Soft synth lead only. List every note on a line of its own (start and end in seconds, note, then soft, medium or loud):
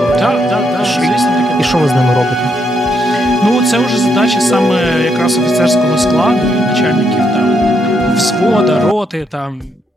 0.00 0.14 D5 medium
0.12 1.03 F#5 loud
1.02 1.89 G#5 medium
1.89 2.77 F#5 loud
2.76 4.08 G#5 loud
5.41 6.30 D#5 loud
6.29 7.20 F#5 loud
7.19 8.56 F5 loud
8.54 8.91 D#5 medium